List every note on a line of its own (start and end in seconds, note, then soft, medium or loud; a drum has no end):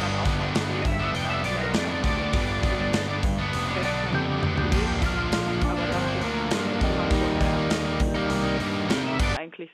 0.00 0.24 G1 loud
0.00 0.42 G2 medium
0.00 0.24 D3 medium
0.00 0.26 G3 medium
0.00 0.26 B3 medium
0.00 0.28 D4 medium
0.25 0.54 G1 medium
0.25 0.41 D3 medium
0.25 0.40 G3 medium
0.25 0.40 B3 medium
0.25 0.39 D4 medium
0.25 kick medium
0.25 open hi-hat medium
0.39 1.73 G2 medium
0.39 0.84 D3 medium
0.39 0.72 G3 medium
0.39 0.71 B3 medium
0.39 0.69 D4 medium
0.55 0.84 G1 medium
0.55 snare loud
0.55 open hi-hat medium
0.69 0.85 G3 medium
0.69 0.85 B3 medium
0.69 0.85 D4 medium
0.82 1.14 G1 medium
0.82 0.86 D#5 medium
0.82 muted overdriven electric guitar stroke soft
0.82 kick medium
0.82 open hi-hat medium
0.87 1.15 E5 loud
1.00 1.30 G3 medium
1.00 1.29 B3 medium
1.00 1.29 D4 medium
1.14 1.43 F1 medium
1.14 1.30 G5 medium
1.14 open hi-hat medium
1.29 1.43 G3 medium
1.29 1.44 B3 medium
1.29 1.45 D4 medium
1.29 1.44 E5 medium
1.43 1.73 B1 medium
1.43 1.73 D3 medium
1.43 1.74 G3 medium
1.43 1.74 B3 medium
1.43 1.76 D4 medium
1.43 1.59 D5 medium
1.43 open hi-hat medium
1.61 1.74 A#4 medium
1.73 2.02 F2 medium
1.73 2.19 G2 medium
1.73 2.01 D3 medium
1.73 1.90 G3 medium
1.73 1.88 B3 medium
1.73 1.88 D4 medium
1.73 2.04 D5 medium
1.73 snare loud
1.73 open hi-hat medium
1.89 2.02 G3 medium
1.89 2.03 B3 medium
1.89 2.04 D4 medium
2.03 2.33 D2 medium
2.03 2.31 D3 medium
2.03 2.19 G3 medium
2.03 2.18 B3 medium
2.03 2.17 D4 medium
2.03 3.21 D5 medium
2.03 kick medium
2.03 open hi-hat medium
2.17 2.32 G3 medium
2.17 2.33 B3 medium
2.17 2.34 D4 medium
2.32 2.62 G1 medium
2.32 2.79 G2 medium
2.32 2.61 D3 medium
2.32 2.63 G3 medium
2.32 2.63 B3 medium
2.32 2.65 D4 medium
2.32 kick loud
2.32 open hi-hat medium
2.63 2.92 G1 medium
2.63 2.79 D3 medium
2.63 2.78 G3 medium
2.63 2.78 B3 medium
2.63 2.78 D4 medium
2.63 kick medium
2.63 open hi-hat medium
2.78 3.39 G2 medium
2.78 3.23 D3 medium
2.78 3.10 G3 medium
2.78 3.08 B3 medium
2.78 3.08 D4 medium
2.92 3.22 G1 medium
2.92 snare loud
2.92 open hi-hat medium
3.09 3.23 G3 medium
3.09 3.23 B3 medium
3.09 3.25 D4 medium
3.23 3.52 G1 medium
3.23 muted overdriven electric guitar stroke soft
3.23 kick loud
3.23 open hi-hat medium
3.39 3.69 G3 medium
3.39 3.68 B3 medium
3.39 3.67 D4 medium
3.53 3.82 F1 medium
3.53 open hi-hat medium
3.68 3.83 G3 medium
3.68 3.83 B3 medium
3.68 3.84 D4 medium
3.83 4.11 B1 medium
3.83 4.12 D3 medium
3.83 4.12 G3 medium
3.83 4.13 B3 medium
3.83 4.14 D4 medium
3.83 4.13 D5 medium
3.83 open hi-hat medium
4.12 4.42 F2 medium
4.12 4.57 G2 medium
4.12 4.42 D3 loud
4.12 4.28 G3 medium
4.12 4.27 B3 medium
4.12 4.26 D4 medium
4.12 5.01 G4 medium
4.12 high tom medium
4.27 4.42 G3 medium
4.27 4.43 B3 medium
4.27 4.44 D4 medium
4.43 4.71 D2 medium
4.43 4.70 D3 medium
4.43 4.58 G3 medium
4.43 4.57 B3 medium
4.43 4.56 D4 medium
4.43 mid tom medium
4.57 4.71 G3 medium
4.57 4.71 B3 medium
4.57 4.70 D4 medium
4.57 floor tom medium
4.71 5.00 A#1 medium
4.71 5.18 A#2 medium
4.71 5.00 D3 medium
4.71 5.01 F3 loud
4.71 5.03 A#3 medium
4.71 5.02 D4 loud
4.71 kick loud
4.71 crash loud
5.01 5.31 A#1 medium
5.01 5.17 D3 medium
5.01 5.17 F3 medium
5.01 5.17 A#3 medium
5.01 5.16 D4 medium
5.01 5.04 E4 medium
5.01 kick medium
5.01 open hi-hat medium
5.06 5.62 F4 loud
5.17 5.78 A#2 medium
5.17 5.62 D3 medium
5.17 5.49 F3 medium
5.17 5.47 A#3 medium
5.17 5.47 D4 loud
5.32 5.60 A#1 medium
5.32 snare loud
5.32 open hi-hat medium
5.48 5.62 F3 medium
5.48 5.62 A#3 medium
5.48 5.62 D4 medium
5.61 5.90 A#1 medium
5.61 5.92 D4 loud
5.61 muted overdriven electric guitar stroke soft
5.61 kick medium
5.61 open hi-hat medium
5.76 6.07 F3 medium
5.76 6.06 A#3 medium
5.76 6.05 D4 medium
5.89 6.21 G1 medium
5.89 5.92 B3 medium
5.89 open hi-hat medium
5.94 6.22 C4 loud
6.06 6.21 F3 medium
6.06 6.22 A#3 medium
6.06 6.23 D4 medium
6.21 6.50 D2 medium
6.21 6.51 D3 medium
6.21 6.52 F3 medium
6.21 6.53 A#3 medium
6.21 6.81 A#3 medium
6.21 6.54 D4 medium
6.21 open hi-hat medium
6.50 6.79 G2 medium
6.50 6.97 A#2 medium
6.50 6.81 D3 medium
6.50 6.68 F3 medium
6.50 6.67 A#3 loud
6.50 snare loud
6.50 open hi-hat medium
6.55 6.66 D4 loud
6.67 6.82 F3 medium
6.67 6.83 A#3 medium
6.67 6.84 D4 medium
6.81 7.09 F2 medium
6.81 7.10 D3 medium
6.81 8.57 D#3 medium
6.81 6.98 F3 medium
6.81 8.58 G3 loud
6.81 6.97 A#3 medium
6.81 kick medium
6.81 open hi-hat medium
6.85 6.96 D4 medium
6.97 7.11 F3 medium
6.97 7.10 A#3 medium
6.97 7.10 D4 medium
7.10 7.39 D#2 loud
7.10 7.40 D#3 medium
7.10 7.41 G3 loud
7.10 7.42 A#3 loud
7.10 7.42 D#4 medium
7.10 kick loud
7.10 open hi-hat medium
7.41 7.69 D#2 medium
7.41 7.57 D#3 medium
7.41 7.57 G3 medium
7.41 7.56 A#3 medium
7.41 7.55 D#4 medium
7.41 kick medium
7.41 open hi-hat medium
7.56 8.00 D#3 medium
7.56 7.87 G3 medium
7.56 7.85 A#3 medium
7.56 7.83 D#4 loud
7.70 7.99 D#2 medium
7.70 snare loud
7.70 open hi-hat medium
7.84 8.01 G3 medium
7.84 8.00 A#3 medium
7.84 8.01 D#4 medium
8.00 8.29 D#2 medium
8.00 muted overdriven electric guitar stroke soft
8.00 kick medium
8.00 open hi-hat medium
8.15 8.46 G3 medium
8.15 8.44 A#3 medium
8.15 8.43 D#4 medium
8.30 8.59 C2 medium
8.30 open hi-hat medium
8.44 8.60 G3 medium
8.44 8.60 A#3 medium
8.44 8.60 D#4 medium
8.59 8.88 G2 medium
8.59 8.87 D#3 medium
8.59 8.88 G3 medium
8.59 8.88 A#3 medium
8.59 8.89 D#4 medium
8.59 open hi-hat medium
8.88 9.18 C3 loud
8.88 9.17 D#3 medium
8.88 9.05 G3 medium
8.88 9.03 A#3 loud
8.88 9.01 D#4 loud
8.88 9.05 G5 loud
8.88 snare loud
8.88 open hi-hat medium
9.03 9.19 G3 medium
9.03 9.18 A#3 medium
9.03 9.17 D#4 medium
9.07 9.20 E5 medium
9.18 9.37 G1 loud
9.18 9.37 G2 medium
9.18 9.37 D3 medium
9.18 9.35 G3 medium
9.18 9.34 B3 loud
9.18 9.33 D4 loud
9.18 kick loud
9.18 crash loud
9.23 9.36 D5 medium
9.33 9.37 D4 medium